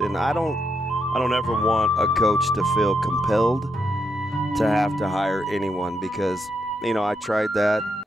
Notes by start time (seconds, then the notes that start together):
Already playing: F2 C3
0.04 B5
0.30 A3 A5
0.36 B5
0.46 A5
0.89 C6
1.01 D6
1.07 C6
1.20 B5
1.24 C6
1.43 F2 D6
2.01 C3
2.59 F3 C6
3.09 D6
3.18 C6
3.28 B5
3.36 C6
3.74 G2 B5
4.32 D3
4.88 G3 B5
6.02 B3 B5
7.23 F6
7.79 G3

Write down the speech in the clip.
And I don't, I don't ever want a coach to feel compelled to have to hire anyone because you know I tried that